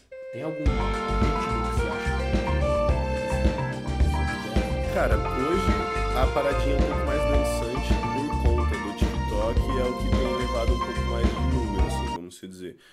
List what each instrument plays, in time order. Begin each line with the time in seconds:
0.12 alto saxophone C5
0.65 fingered electric bass G1, tonewheel organ G3 A#3 F4, string section F4 F5, alto saxophone A4, muted clean electric guitar stroke, kick, crash
0.80 clean electric guitar C4 F4 A#4, closed hi-hat
0.93 clean electric guitar C4 F4 A#4, closed hi-hat
1.08 fingered electric bass G1, muted clean electric guitar stroke, closed hi-hat
1.22 muted clean electric guitar stroke, kick, snare
1.35 clean electric guitar C4 F4 C5, closed hi-hat
1.49 fingered electric bass A#1, clean electric guitar C4 F4 A#4, closed hi-hat
1.63 muted clean electric guitar stroke, snare, closed hi-hat
1.77 string section G4 G5, alto saxophone A#4, muted clean electric guitar stroke, kick, closed hi-hat
1.91 clean electric guitar C4 F4 A#4, closed hi-hat
2.05 fingered electric bass C2, clean electric guitar C4 F4 A#4, closed hi-hat
2.19 alto saxophone C5, muted clean electric guitar stroke, closed hi-hat
2.33 muted clean electric guitar stroke, kick, snare
2.47 fingered electric bass D2, clean electric guitar C4 F4 A#4, closed hi-hat
2.60 fingered electric bass C2, tonewheel organ C3 D4 E4, string section A4 A5, alto saxophone D5, muted clean electric guitar stroke, open hi-hat
2.74 fingered electric bass A#1, muted clean electric guitar stroke, closed hi-hat
2.89 fingered electric bass C2, clean electric guitar C4 E4 A#4, alto saxophone C5, kick, closed hi-hat
3.02 muted clean electric guitar stroke
3.16 muted clean electric guitar stroke, closed hi-hat
3.30 fingered electric bass C2, clean electric guitar C4 E4 A#4, closed hi-hat
3.44 muted clean electric guitar stroke, muted fingered electric bass stroke, kick, snare
3.58 fingered electric bass C3, clean electric guitar C4 E4 A#4, closed hi-hat
3.72 string section G4 G5, muted clean electric guitar stroke, closed hi-hat
3.86 fingered electric bass C2, muted clean electric guitar stroke, snare, closed hi-hat
4.00 fingered electric bass D2, muted clean electric guitar stroke, kick, closed hi-hat
4.14 clean electric guitar C4 E4 A#4
4.28 clean electric guitar C4 E4 A#4, closed hi-hat
4.42 muted clean electric guitar stroke, closed hi-hat
4.56 alto saxophone C5, muted clean electric guitar stroke, kick, snare
4.70 fingered electric bass C2, muted clean electric guitar stroke, closed hi-hat
4.83 fingered electric bass F1, tonewheel organ F3 C4 D#4 G4 A4, string section F4 F5, open hi-hat
4.98 fingered electric bass G1, muted clean electric guitar stroke, closed hi-hat
5.11 fingered electric bass F1, alto saxophone A4, muted clean electric guitar stroke, kick, closed hi-hat
5.25 clean electric guitar F4 A4 D#5
5.39 clean electric guitar F4 A4 D#5, closed hi-hat
5.53 fingered electric bass F1, muted clean electric guitar stroke, closed hi-hat
5.67 muted clean electric guitar stroke, kick, snare
5.80 clean electric guitar F4 A4 F5, closed hi-hat
5.94 fingered electric bass G1, clean electric guitar F4 A4 D#5, closed hi-hat
6.09 muted clean electric guitar stroke, snare, closed hi-hat
6.22 alto saxophone A#4, muted clean electric guitar stroke, kick, closed hi-hat
6.36 clean electric guitar F4 A4 D#5
6.50 fingered electric bass A1, clean electric guitar F4 A4 D#5, alto saxophone C5, closed hi-hat
6.64 muted clean electric guitar stroke, closed hi-hat
6.78 alto saxophone C5, muted clean electric guitar stroke, kick, snare
6.91 fingered electric bass C2, clean electric guitar F4 A4 D#5, closed hi-hat
7.05 fingered electric bass A#1, tonewheel organ F3 A#3 D4, string section A4 A5, alto saxophone D5, muted clean electric guitar stroke, open hi-hat
7.20 fingered electric bass A1, muted clean electric guitar stroke, closed hi-hat
7.33 fingered electric bass A#1, clean electric guitar F4 A4 D5, kick, closed hi-hat
7.48 muted clean electric guitar stroke, closed hi-hat
7.61 muted clean electric guitar stroke, closed hi-hat
7.75 fingered electric bass A#1, clean electric guitar F4 A4 D5, closed hi-hat
7.89 muted clean electric guitar stroke, muted fingered electric bass stroke, kick, snare
8.03 fingered electric bass A#2, clean electric guitar F4 A4 D5, closed hi-hat
8.18 muted clean electric guitar stroke, closed hi-hat
8.30 fingered electric bass C2, muted clean electric guitar stroke, closed hi-hat
8.45 fingered electric bass D2, muted clean electric guitar stroke, kick, closed hi-hat
8.58 clean electric guitar F4 A4 D5, closed hi-hat
8.72 clean electric guitar F4 A4 D5, string section A#4 A#5, closed hi-hat
8.86 muted clean electric guitar stroke, closed hi-hat
9.00 muted clean electric guitar stroke, kick, snare
9.14 fingered electric bass C2, muted clean electric guitar stroke, closed hi-hat
9.29 fingered electric bass G1, open hi-hat
9.41 fingered electric bass F1, muted clean electric guitar stroke, closed hi-hat
9.55 fingered electric bass G1, tonewheel organ G3 F4, string section C5 C6, muted clean electric guitar stroke, kick, closed hi-hat
9.69 clean electric guitar F4 A#4 C5, closed hi-hat
9.84 clean electric guitar F4 A#4 C5, closed hi-hat
9.98 fingered electric bass G1, muted clean electric guitar stroke, closed hi-hat
10.12 muted clean electric guitar stroke, kick, snare
10.25 clean electric guitar F4 A#4 D5
10.39 fingered electric bass A#1, clean electric guitar F4 A#4 C5, closed hi-hat
10.54 muted clean electric guitar stroke, closed hi-hat
10.68 muted clean electric guitar stroke, kick, closed hi-hat
10.81 clean electric guitar F4 A#4 C5
10.95 fingered electric bass C2, clean electric guitar F4 A#4 C5, closed hi-hat
11.09 muted clean electric guitar stroke, closed hi-hat
11.23 muted clean electric guitar stroke, kick, snare
11.36 fingered electric bass D2, clean electric guitar F4 A#4 C5, closed hi-hat
11.51 fingered electric bass C2, tonewheel organ C3 D4 E4, string section A#4 A#5, muted clean electric guitar stroke, open hi-hat
11.65 fingered electric bass A#1, muted clean electric guitar stroke, closed hi-hat
11.78 fingered electric bass C2, clean electric guitar G4 A#4 E5, kick, closed hi-hat
11.93 muted clean electric guitar stroke, closed hi-hat
12.07 muted clean electric guitar stroke, closed hi-hat